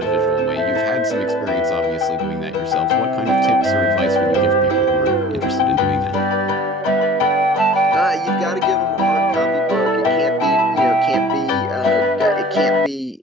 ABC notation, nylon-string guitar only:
X:1
M:2/4
L:1/8
Q:1/4=84
K:Clyd
V:1 name="Nylon-string guitar" clef=bass
A,, C E C | E,, E, G, E, | C, [G,CE] G,, [G,CE] | G,, [G,CE] G,, [G,CE] |
G,, [G,B,D] D, [G,B,D] | D, [G,B,D] D, [G,B,D] | E,, [G,B,E] B,, [G,B,E] | B,, [G,B,E] B,, [G,B,E] |
G,, [G,B,D] D, [G,B,D] |]